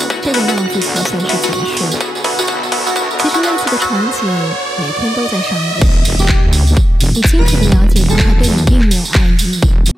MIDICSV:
0, 0, Header, 1, 8, 480
1, 0, Start_track
1, 0, Key_signature, 1, "minor"
1, 0, Tempo, 476190
1, 102, Time_signature, 4, 2, 24, 8
1, 9992, End_track
2, 0, Start_track
2, 0, Title_t, "Digital synth lead"
2, 0, Program_c, 0, 84
2, 486, Note_on_c, 0, 66, 85
2, 547, Note_off_c, 0, 66, 0
2, 582, Note_on_c, 0, 66, 72
2, 674, Note_off_c, 0, 66, 0
2, 1446, Note_on_c, 0, 66, 88
2, 1507, Note_off_c, 0, 66, 0
2, 1542, Note_on_c, 0, 66, 73
2, 1634, Note_off_c, 0, 66, 0
2, 2406, Note_on_c, 0, 66, 86
2, 2468, Note_off_c, 0, 66, 0
2, 2885, Note_on_c, 0, 66, 85
2, 2947, Note_off_c, 0, 66, 0
2, 3366, Note_on_c, 0, 66, 91
2, 3428, Note_off_c, 0, 66, 0
2, 3846, Note_on_c, 0, 66, 95
2, 3907, Note_off_c, 0, 66, 0
2, 6245, Note_on_c, 0, 67, 93
2, 6307, Note_off_c, 0, 67, 0
2, 7445, Note_on_c, 0, 71, 93
2, 7619, Note_off_c, 0, 71, 0
2, 8165, Note_on_c, 0, 69, 91
2, 8227, Note_off_c, 0, 69, 0
2, 8262, Note_on_c, 0, 69, 78
2, 8354, Note_off_c, 0, 69, 0
2, 9992, End_track
3, 0, Start_track
3, 0, Title_t, "Synth stab"
3, 0, Program_c, 1, 62
3, 102, Note_on_c, 1, 57, 93
3, 102, Note_on_c, 1, 66, 104
3, 103, Note_on_c, 1, 59, 89
3, 103, Note_on_c, 1, 64, 81
3, 197, Note_off_c, 1, 57, 0
3, 197, Note_off_c, 1, 66, 0
3, 198, Note_off_c, 1, 59, 0
3, 198, Note_off_c, 1, 64, 0
3, 343, Note_on_c, 1, 57, 81
3, 343, Note_on_c, 1, 59, 80
3, 343, Note_on_c, 1, 64, 74
3, 343, Note_on_c, 1, 66, 92
3, 452, Note_off_c, 1, 57, 0
3, 452, Note_off_c, 1, 59, 0
3, 452, Note_off_c, 1, 64, 0
3, 452, Note_off_c, 1, 66, 0
3, 486, Note_on_c, 1, 57, 89
3, 486, Note_on_c, 1, 66, 100
3, 487, Note_on_c, 1, 59, 82
3, 487, Note_on_c, 1, 64, 89
3, 550, Note_off_c, 1, 57, 0
3, 550, Note_off_c, 1, 59, 0
3, 550, Note_off_c, 1, 64, 0
3, 550, Note_off_c, 1, 66, 0
3, 1062, Note_on_c, 1, 57, 93
3, 1063, Note_on_c, 1, 59, 84
3, 1063, Note_on_c, 1, 64, 85
3, 1063, Note_on_c, 1, 66, 97
3, 1157, Note_off_c, 1, 57, 0
3, 1157, Note_off_c, 1, 59, 0
3, 1157, Note_off_c, 1, 64, 0
3, 1158, Note_off_c, 1, 66, 0
3, 1302, Note_on_c, 1, 66, 85
3, 1303, Note_on_c, 1, 57, 83
3, 1303, Note_on_c, 1, 59, 70
3, 1303, Note_on_c, 1, 64, 73
3, 1412, Note_off_c, 1, 57, 0
3, 1412, Note_off_c, 1, 59, 0
3, 1412, Note_off_c, 1, 64, 0
3, 1412, Note_off_c, 1, 66, 0
3, 1446, Note_on_c, 1, 57, 92
3, 1446, Note_on_c, 1, 59, 84
3, 1446, Note_on_c, 1, 64, 83
3, 1446, Note_on_c, 1, 66, 105
3, 1509, Note_off_c, 1, 57, 0
3, 1509, Note_off_c, 1, 59, 0
3, 1509, Note_off_c, 1, 64, 0
3, 1509, Note_off_c, 1, 66, 0
3, 2022, Note_on_c, 1, 57, 100
3, 2022, Note_on_c, 1, 59, 93
3, 2022, Note_on_c, 1, 64, 89
3, 2022, Note_on_c, 1, 66, 105
3, 2117, Note_off_c, 1, 57, 0
3, 2117, Note_off_c, 1, 59, 0
3, 2117, Note_off_c, 1, 64, 0
3, 2117, Note_off_c, 1, 66, 0
3, 2262, Note_on_c, 1, 57, 84
3, 2262, Note_on_c, 1, 59, 77
3, 2262, Note_on_c, 1, 64, 78
3, 2262, Note_on_c, 1, 66, 99
3, 2371, Note_off_c, 1, 57, 0
3, 2371, Note_off_c, 1, 59, 0
3, 2371, Note_off_c, 1, 64, 0
3, 2371, Note_off_c, 1, 66, 0
3, 2406, Note_on_c, 1, 57, 95
3, 2406, Note_on_c, 1, 59, 84
3, 2406, Note_on_c, 1, 64, 91
3, 2406, Note_on_c, 1, 66, 111
3, 2470, Note_off_c, 1, 57, 0
3, 2470, Note_off_c, 1, 59, 0
3, 2470, Note_off_c, 1, 64, 0
3, 2470, Note_off_c, 1, 66, 0
3, 2502, Note_on_c, 1, 59, 81
3, 2502, Note_on_c, 1, 64, 81
3, 2503, Note_on_c, 1, 57, 84
3, 2503, Note_on_c, 1, 66, 99
3, 2597, Note_off_c, 1, 59, 0
3, 2597, Note_off_c, 1, 64, 0
3, 2598, Note_off_c, 1, 57, 0
3, 2598, Note_off_c, 1, 66, 0
3, 2742, Note_on_c, 1, 57, 85
3, 2742, Note_on_c, 1, 59, 76
3, 2742, Note_on_c, 1, 64, 79
3, 2742, Note_on_c, 1, 66, 93
3, 2851, Note_off_c, 1, 64, 0
3, 2852, Note_off_c, 1, 57, 0
3, 2852, Note_off_c, 1, 59, 0
3, 2852, Note_off_c, 1, 66, 0
3, 2886, Note_on_c, 1, 59, 84
3, 2886, Note_on_c, 1, 64, 84
3, 2887, Note_on_c, 1, 57, 88
3, 2887, Note_on_c, 1, 66, 103
3, 2950, Note_off_c, 1, 57, 0
3, 2950, Note_off_c, 1, 59, 0
3, 2950, Note_off_c, 1, 64, 0
3, 2950, Note_off_c, 1, 66, 0
3, 2983, Note_on_c, 1, 57, 95
3, 2983, Note_on_c, 1, 59, 84
3, 2983, Note_on_c, 1, 64, 87
3, 2983, Note_on_c, 1, 66, 104
3, 3078, Note_off_c, 1, 57, 0
3, 3078, Note_off_c, 1, 59, 0
3, 3078, Note_off_c, 1, 64, 0
3, 3078, Note_off_c, 1, 66, 0
3, 3222, Note_on_c, 1, 57, 79
3, 3222, Note_on_c, 1, 59, 80
3, 3222, Note_on_c, 1, 64, 78
3, 3222, Note_on_c, 1, 66, 94
3, 3331, Note_off_c, 1, 57, 0
3, 3332, Note_off_c, 1, 59, 0
3, 3332, Note_off_c, 1, 64, 0
3, 3332, Note_off_c, 1, 66, 0
3, 3367, Note_on_c, 1, 57, 94
3, 3367, Note_on_c, 1, 59, 89
3, 3367, Note_on_c, 1, 64, 87
3, 3367, Note_on_c, 1, 66, 102
3, 3430, Note_off_c, 1, 57, 0
3, 3430, Note_off_c, 1, 59, 0
3, 3430, Note_off_c, 1, 64, 0
3, 3430, Note_off_c, 1, 66, 0
3, 3463, Note_on_c, 1, 57, 91
3, 3463, Note_on_c, 1, 59, 85
3, 3463, Note_on_c, 1, 64, 84
3, 3463, Note_on_c, 1, 66, 104
3, 3558, Note_off_c, 1, 57, 0
3, 3558, Note_off_c, 1, 59, 0
3, 3558, Note_off_c, 1, 64, 0
3, 3558, Note_off_c, 1, 66, 0
3, 3702, Note_on_c, 1, 57, 84
3, 3702, Note_on_c, 1, 59, 79
3, 3702, Note_on_c, 1, 64, 81
3, 3703, Note_on_c, 1, 66, 95
3, 3811, Note_off_c, 1, 57, 0
3, 3812, Note_off_c, 1, 59, 0
3, 3812, Note_off_c, 1, 64, 0
3, 3812, Note_off_c, 1, 66, 0
3, 3847, Note_on_c, 1, 57, 97
3, 3847, Note_on_c, 1, 59, 85
3, 3847, Note_on_c, 1, 64, 89
3, 3847, Note_on_c, 1, 66, 109
3, 3910, Note_off_c, 1, 57, 0
3, 3910, Note_off_c, 1, 59, 0
3, 3910, Note_off_c, 1, 64, 0
3, 3910, Note_off_c, 1, 66, 0
3, 9992, End_track
4, 0, Start_track
4, 0, Title_t, "Analog synth pad"
4, 0, Program_c, 2, 89
4, 0, Note_on_c, 2, 50, 79
4, 0, Note_on_c, 2, 59, 75
4, 0, Note_on_c, 2, 66, 89
4, 5822, Note_off_c, 2, 50, 0
4, 5822, Note_off_c, 2, 59, 0
4, 5822, Note_off_c, 2, 66, 0
4, 5861, Note_on_c, 2, 55, 70
4, 5861, Note_on_c, 2, 66, 88
4, 5862, Note_on_c, 2, 52, 77
4, 9992, Note_off_c, 2, 52, 0
4, 9992, Note_off_c, 2, 55, 0
4, 9992, Note_off_c, 2, 66, 0
4, 9992, End_track
5, 0, Start_track
5, 0, Title_t, "Wobble bass"
5, 0, Program_c, 3, 39
5, 102, Note_on_c, 3, 38, 104
5, 566, Note_off_c, 3, 38, 0
5, 582, Note_on_c, 3, 30, 97
5, 806, Note_off_c, 3, 30, 0
5, 823, Note_on_c, 3, 38, 94
5, 1183, Note_off_c, 3, 38, 0
5, 1206, Note_on_c, 3, 38, 99
5, 1423, Note_off_c, 3, 38, 0
5, 1446, Note_on_c, 3, 38, 94
5, 1663, Note_off_c, 3, 38, 0
5, 1686, Note_on_c, 3, 38, 97
5, 1903, Note_off_c, 3, 38, 0
5, 1925, Note_on_c, 3, 38, 100
5, 2006, Note_off_c, 3, 38, 0
5, 2021, Note_on_c, 3, 38, 102
5, 2486, Note_off_c, 3, 38, 0
5, 2502, Note_on_c, 3, 35, 103
5, 2726, Note_off_c, 3, 35, 0
5, 2741, Note_on_c, 3, 38, 88
5, 3103, Note_off_c, 3, 38, 0
5, 3125, Note_on_c, 3, 38, 100
5, 3343, Note_off_c, 3, 38, 0
5, 3366, Note_on_c, 3, 38, 97
5, 3686, Note_off_c, 3, 38, 0
5, 3702, Note_on_c, 3, 38, 93
5, 3926, Note_off_c, 3, 38, 0
5, 5861, Note_on_c, 3, 28, 98
5, 6086, Note_off_c, 3, 28, 0
5, 6101, Note_on_c, 3, 28, 102
5, 6463, Note_off_c, 3, 28, 0
5, 6485, Note_on_c, 3, 38, 96
5, 6806, Note_off_c, 3, 38, 0
5, 7061, Note_on_c, 3, 28, 100
5, 7182, Note_off_c, 3, 28, 0
5, 7445, Note_on_c, 3, 28, 106
5, 7766, Note_off_c, 3, 28, 0
5, 7781, Note_on_c, 3, 28, 98
5, 8143, Note_off_c, 3, 28, 0
5, 8166, Note_on_c, 3, 28, 100
5, 8486, Note_off_c, 3, 28, 0
5, 8501, Note_on_c, 3, 40, 88
5, 8863, Note_off_c, 3, 40, 0
5, 9701, Note_on_c, 3, 28, 105
5, 9926, Note_off_c, 3, 28, 0
5, 9941, Note_on_c, 3, 28, 100
5, 9992, Note_off_c, 3, 28, 0
5, 9992, End_track
6, 0, Start_track
6, 0, Title_t, "Impact"
6, 0, Program_c, 4, 103
6, 5862, Note_on_c, 4, 60, 76
6, 7782, Note_off_c, 4, 60, 0
6, 9992, End_track
7, 0, Start_track
7, 0, Title_t, "Riser"
7, 0, Program_c, 5, 103
7, 0, Note_on_c, 5, 60, 77
7, 5862, Note_off_c, 5, 60, 0
7, 9992, End_track
8, 0, Start_track
8, 0, Title_t, "Drums"
8, 3, Note_on_c, 9, 54, 70
8, 99, Note_off_c, 9, 54, 0
8, 99, Note_on_c, 9, 54, 58
8, 102, Note_on_c, 9, 36, 103
8, 200, Note_off_c, 9, 54, 0
8, 203, Note_off_c, 9, 36, 0
8, 249, Note_on_c, 9, 54, 39
8, 341, Note_on_c, 9, 46, 98
8, 350, Note_off_c, 9, 54, 0
8, 442, Note_off_c, 9, 46, 0
8, 492, Note_on_c, 9, 54, 76
8, 582, Note_off_c, 9, 54, 0
8, 582, Note_on_c, 9, 36, 110
8, 582, Note_on_c, 9, 54, 65
8, 683, Note_off_c, 9, 36, 0
8, 683, Note_off_c, 9, 54, 0
8, 730, Note_on_c, 9, 54, 38
8, 822, Note_on_c, 9, 46, 100
8, 831, Note_off_c, 9, 54, 0
8, 923, Note_off_c, 9, 46, 0
8, 966, Note_on_c, 9, 46, 57
8, 970, Note_on_c, 9, 54, 71
8, 1062, Note_on_c, 9, 36, 99
8, 1066, Note_off_c, 9, 46, 0
8, 1069, Note_off_c, 9, 54, 0
8, 1069, Note_on_c, 9, 54, 58
8, 1163, Note_off_c, 9, 36, 0
8, 1169, Note_off_c, 9, 54, 0
8, 1207, Note_on_c, 9, 54, 39
8, 1302, Note_on_c, 9, 46, 97
8, 1308, Note_off_c, 9, 54, 0
8, 1403, Note_off_c, 9, 46, 0
8, 1446, Note_on_c, 9, 54, 71
8, 1540, Note_off_c, 9, 54, 0
8, 1540, Note_on_c, 9, 54, 61
8, 1542, Note_on_c, 9, 36, 98
8, 1640, Note_off_c, 9, 54, 0
8, 1642, Note_off_c, 9, 36, 0
8, 1691, Note_on_c, 9, 54, 35
8, 1782, Note_on_c, 9, 46, 100
8, 1792, Note_off_c, 9, 54, 0
8, 1883, Note_off_c, 9, 46, 0
8, 1931, Note_on_c, 9, 54, 68
8, 2022, Note_on_c, 9, 36, 107
8, 2025, Note_off_c, 9, 54, 0
8, 2025, Note_on_c, 9, 54, 62
8, 2122, Note_off_c, 9, 36, 0
8, 2126, Note_off_c, 9, 54, 0
8, 2169, Note_on_c, 9, 54, 34
8, 2262, Note_on_c, 9, 36, 103
8, 2262, Note_on_c, 9, 46, 96
8, 2270, Note_off_c, 9, 54, 0
8, 2362, Note_off_c, 9, 36, 0
8, 2362, Note_off_c, 9, 46, 0
8, 2407, Note_on_c, 9, 54, 76
8, 2493, Note_off_c, 9, 54, 0
8, 2493, Note_on_c, 9, 54, 62
8, 2502, Note_on_c, 9, 36, 110
8, 2594, Note_off_c, 9, 54, 0
8, 2602, Note_off_c, 9, 36, 0
8, 2653, Note_on_c, 9, 54, 39
8, 2741, Note_on_c, 9, 36, 102
8, 2741, Note_on_c, 9, 46, 101
8, 2754, Note_off_c, 9, 54, 0
8, 2842, Note_off_c, 9, 36, 0
8, 2842, Note_off_c, 9, 46, 0
8, 2891, Note_on_c, 9, 54, 64
8, 2982, Note_on_c, 9, 36, 98
8, 2988, Note_off_c, 9, 54, 0
8, 2988, Note_on_c, 9, 54, 65
8, 3082, Note_off_c, 9, 36, 0
8, 3089, Note_off_c, 9, 54, 0
8, 3130, Note_on_c, 9, 54, 36
8, 3221, Note_on_c, 9, 36, 112
8, 3222, Note_on_c, 9, 46, 101
8, 3231, Note_off_c, 9, 54, 0
8, 3322, Note_off_c, 9, 36, 0
8, 3323, Note_off_c, 9, 46, 0
8, 3368, Note_on_c, 9, 54, 78
8, 3462, Note_on_c, 9, 36, 102
8, 3466, Note_off_c, 9, 54, 0
8, 3466, Note_on_c, 9, 54, 64
8, 3562, Note_off_c, 9, 36, 0
8, 3567, Note_off_c, 9, 54, 0
8, 3609, Note_on_c, 9, 54, 38
8, 3702, Note_on_c, 9, 36, 99
8, 3702, Note_on_c, 9, 46, 93
8, 3710, Note_off_c, 9, 54, 0
8, 3802, Note_off_c, 9, 36, 0
8, 3803, Note_off_c, 9, 46, 0
8, 3847, Note_on_c, 9, 54, 67
8, 3948, Note_off_c, 9, 54, 0
8, 5860, Note_on_c, 9, 54, 37
8, 5861, Note_on_c, 9, 36, 115
8, 5861, Note_on_c, 9, 49, 110
8, 5961, Note_off_c, 9, 54, 0
8, 5962, Note_off_c, 9, 36, 0
8, 5962, Note_off_c, 9, 49, 0
8, 6099, Note_on_c, 9, 54, 90
8, 6102, Note_on_c, 9, 46, 108
8, 6199, Note_off_c, 9, 54, 0
8, 6202, Note_off_c, 9, 46, 0
8, 6241, Note_on_c, 9, 54, 55
8, 6338, Note_on_c, 9, 39, 127
8, 6341, Note_on_c, 9, 36, 122
8, 6342, Note_off_c, 9, 54, 0
8, 6439, Note_off_c, 9, 39, 0
8, 6442, Note_off_c, 9, 36, 0
8, 6579, Note_on_c, 9, 54, 80
8, 6581, Note_on_c, 9, 46, 101
8, 6680, Note_off_c, 9, 54, 0
8, 6682, Note_off_c, 9, 46, 0
8, 6725, Note_on_c, 9, 54, 49
8, 6821, Note_on_c, 9, 36, 115
8, 6824, Note_off_c, 9, 54, 0
8, 6824, Note_on_c, 9, 54, 44
8, 6922, Note_off_c, 9, 36, 0
8, 6925, Note_off_c, 9, 54, 0
8, 7061, Note_on_c, 9, 46, 109
8, 7061, Note_on_c, 9, 54, 87
8, 7161, Note_off_c, 9, 54, 0
8, 7162, Note_off_c, 9, 46, 0
8, 7206, Note_on_c, 9, 54, 56
8, 7298, Note_on_c, 9, 39, 126
8, 7301, Note_on_c, 9, 36, 114
8, 7306, Note_off_c, 9, 54, 0
8, 7306, Note_on_c, 9, 54, 43
8, 7399, Note_off_c, 9, 39, 0
8, 7402, Note_off_c, 9, 36, 0
8, 7407, Note_off_c, 9, 54, 0
8, 7539, Note_on_c, 9, 54, 94
8, 7542, Note_on_c, 9, 46, 106
8, 7640, Note_off_c, 9, 54, 0
8, 7643, Note_off_c, 9, 46, 0
8, 7688, Note_on_c, 9, 54, 52
8, 7781, Note_on_c, 9, 36, 125
8, 7788, Note_off_c, 9, 54, 0
8, 7882, Note_off_c, 9, 36, 0
8, 8022, Note_on_c, 9, 46, 107
8, 8028, Note_on_c, 9, 54, 90
8, 8123, Note_off_c, 9, 46, 0
8, 8129, Note_off_c, 9, 54, 0
8, 8162, Note_on_c, 9, 54, 50
8, 8259, Note_on_c, 9, 39, 127
8, 8261, Note_on_c, 9, 36, 127
8, 8262, Note_off_c, 9, 54, 0
8, 8262, Note_on_c, 9, 54, 44
8, 8360, Note_off_c, 9, 39, 0
8, 8362, Note_off_c, 9, 36, 0
8, 8363, Note_off_c, 9, 54, 0
8, 8502, Note_on_c, 9, 46, 107
8, 8509, Note_on_c, 9, 54, 88
8, 8603, Note_off_c, 9, 46, 0
8, 8610, Note_off_c, 9, 54, 0
8, 8648, Note_on_c, 9, 54, 50
8, 8742, Note_on_c, 9, 36, 116
8, 8748, Note_off_c, 9, 54, 0
8, 8748, Note_on_c, 9, 54, 45
8, 8842, Note_off_c, 9, 36, 0
8, 8849, Note_off_c, 9, 54, 0
8, 8883, Note_on_c, 9, 39, 37
8, 8982, Note_on_c, 9, 46, 110
8, 8983, Note_on_c, 9, 54, 96
8, 8984, Note_off_c, 9, 39, 0
8, 9083, Note_off_c, 9, 46, 0
8, 9084, Note_off_c, 9, 54, 0
8, 9126, Note_on_c, 9, 54, 56
8, 9218, Note_off_c, 9, 54, 0
8, 9218, Note_on_c, 9, 54, 43
8, 9219, Note_on_c, 9, 39, 127
8, 9222, Note_on_c, 9, 36, 121
8, 9319, Note_off_c, 9, 54, 0
8, 9320, Note_off_c, 9, 39, 0
8, 9323, Note_off_c, 9, 36, 0
8, 9462, Note_on_c, 9, 46, 108
8, 9467, Note_on_c, 9, 54, 103
8, 9563, Note_off_c, 9, 46, 0
8, 9567, Note_off_c, 9, 54, 0
8, 9606, Note_on_c, 9, 54, 55
8, 9699, Note_off_c, 9, 54, 0
8, 9699, Note_on_c, 9, 54, 46
8, 9702, Note_on_c, 9, 36, 127
8, 9800, Note_off_c, 9, 54, 0
8, 9803, Note_off_c, 9, 36, 0
8, 9936, Note_on_c, 9, 54, 90
8, 9942, Note_on_c, 9, 46, 112
8, 9992, Note_off_c, 9, 46, 0
8, 9992, Note_off_c, 9, 54, 0
8, 9992, End_track
0, 0, End_of_file